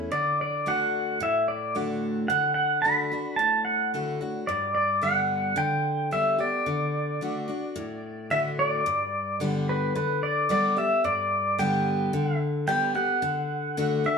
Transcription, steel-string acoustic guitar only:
0.11 0.65 D3 medium
0.66 1.18 D3 medium
0.66 1.18 A3 medium
0.66 1.18 D4 medium
0.66 1.18 F#4 medium
1.20 2.24 A2 medium
1.75 2.27 D3 medium
1.75 2.27 A3 medium
1.75 2.27 D4 medium
1.75 2.27 F#4 medium
2.30 2.83 D3 medium
2.84 3.11 D3 medium
2.84 3.11 A3 medium
2.84 3.11 D4 medium
2.84 3.10 F#4 medium
3.12 3.39 D4 soft
3.12 3.38 F#4 medium
3.39 4.43 A2 medium
3.94 4.20 D3 medium
3.94 4.20 A3 medium
3.94 4.20 D4 medium
3.94 4.20 F#4 medium
4.21 4.48 D4 soft
4.21 4.47 F#4 medium
4.49 5.52 G2 medium
5.01 5.54 D3 medium
5.01 5.55 G3 medium
5.01 5.55 B3 medium
5.01 5.55 G4 medium
5.56 6.10 D3 medium
6.11 6.38 D3 medium
6.11 6.39 G3 medium
6.11 6.39 B3 medium
6.11 6.37 G4 medium
6.38 6.66 B3 soft
6.38 6.65 G4 medium
6.66 7.20 D3 medium
7.21 7.48 D3 medium
7.21 7.48 A3 medium
7.21 7.48 D4 medium
7.21 7.47 F#4 medium
7.48 7.75 D4 soft
7.48 7.75 F#4 medium
7.76 8.80 A2 medium
8.30 8.83 D3 medium
8.30 8.83 A3 medium
8.30 8.83 D4 medium
8.30 8.83 F#4 medium
8.86 9.90 G2 medium
9.40 9.92 D3 medium
9.40 9.92 G3 medium
9.40 9.93 B3 medium
9.40 9.93 G4 medium
9.95 10.48 D3 medium
10.49 10.76 D3 medium
10.49 10.76 G3 medium
10.49 10.76 B3 medium
10.49 10.75 G4 medium
10.77 11.04 B3 soft
10.77 11.03 G4 medium
11.04 12.08 G2 medium
11.58 12.11 D3 medium
11.58 12.11 G3 medium
11.58 12.11 B3 medium
11.58 12.11 G4 medium
12.13 12.66 D3 medium
12.67 12.94 D3 medium
12.67 12.94 G3 medium
12.67 12.95 B3 loud
12.67 12.93 G4 medium
12.95 13.22 B3 soft
12.95 13.21 G4 medium
13.22 13.76 D3 medium
13.77 14.04 D3 medium
13.77 14.04 A3 medium
13.77 14.04 D4 medium
13.77 14.03 F#4 medium
14.04 14.18 D4 soft
14.04 14.18 F#4 medium

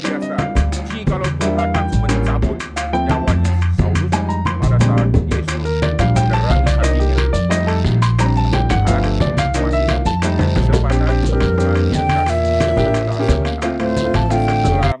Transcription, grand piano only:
0.04 1.36 G3 medium
0.04 1.37 C4 soft
0.04 1.37 D4 medium
0.04 0.21 D5 medium
0.22 0.38 D#5 medium
0.39 0.87 F5 medium
1.40 2.05 G3 medium
1.40 2.06 A#3 soft
1.40 2.06 D4 medium
1.40 1.58 E5 medium
1.58 1.75 F5 medium
1.74 2.22 G5 medium
2.08 2.31 G3 medium
2.08 2.31 A#3 medium
2.08 2.31 C#4 medium
2.76 2.93 F5 medium
2.93 3.42 F3 medium
2.93 3.42 A3 medium
2.93 3.42 C4 medium
2.93 3.10 G5 loud
3.11 3.58 A5 medium
4.12 4.35 G3 medium
4.12 4.35 G#3 medium
4.12 4.36 D#4 medium
4.12 4.30 G#5 medium
4.29 4.46 A#5 medium
4.46 4.94 C6 medium
4.80 5.03 G3 medium
4.80 5.03 G#3 medium
4.80 5.03 C4 medium
4.80 5.04 D4 medium
5.65 5.82 A#4 medium
5.83 5.99 D5 medium
5.99 6.80 F3 medium
5.99 6.80 G3 medium
5.99 6.80 D4 medium
5.99 6.16 F5 medium
6.16 6.33 G5 medium
6.33 6.50 A5 loud
6.50 6.67 F5 medium
6.66 6.83 D5 medium
6.81 7.05 D#3 soft
6.81 7.05 A#3 soft
6.81 7.06 D4 medium
6.81 6.99 D#5 medium
7.00 7.17 G4 medium
7.15 7.33 A#4 medium
7.33 7.50 D5 medium
7.49 7.99 G3 medium
7.49 7.99 A3 medium
7.49 7.99 D#4 medium
7.49 7.67 D#5 loud
7.67 7.78 A4 medium
8.02 8.19 C6 medium
8.19 8.67 G3 medium
8.19 8.68 C4 medium
8.19 8.68 D4 medium
8.19 8.36 A#5 medium
8.37 8.53 A5 medium
8.54 8.70 G5 medium
8.71 8.87 F#5 loud
8.87 9.35 F3 medium
8.87 9.35 A3 medium
8.87 9.36 B3 medium
8.87 9.04 F5 medium
9.05 9.21 A4 medium
9.22 9.38 D5 medium
9.39 9.55 F5 loud
9.55 10.03 D#3 medium
9.55 10.04 A#3 soft
9.55 10.04 D4 medium
9.55 9.72 D#5 medium
9.73 9.89 E5 loud
9.91 10.06 F5 medium
10.06 10.78 A5 loud
10.23 10.71 G3 medium
10.23 10.72 A3 medium
10.23 10.72 D#4 medium
10.90 11.02 C4 medium
10.90 11.02 D4 medium
10.90 11.03 G4 medium
11.08 11.26 C4 medium
11.08 11.26 D4 medium
11.08 11.26 G4 medium
11.32 11.50 C4 medium
11.32 11.50 D4 medium
11.32 11.51 G4 medium
11.57 12.06 C4 medium
11.57 12.06 D4 medium
11.57 12.06 G4 medium
12.76 12.83 A#3 medium
12.76 12.83 D4 medium
12.76 12.83 G4 medium
12.85 12.94 A#3 medium
12.85 12.95 D4 medium
12.85 12.94 G4 medium
13.19 13.50 A#3 medium
13.19 13.50 C#4 medium
13.19 13.50 G4 medium
13.28 13.44 C#5 medium
13.45 13.61 F5 medium
13.63 13.75 A3 medium
13.63 13.75 C4 medium
13.63 13.75 F4 medium
13.79 13.97 A3 medium
13.79 13.98 C4 medium
13.79 13.98 F4 medium
14.04 14.23 A3 medium
14.04 14.23 C4 medium
14.04 14.23 F4 medium
14.30 14.78 A3 medium
14.30 14.78 C4 medium
14.30 14.78 F4 medium

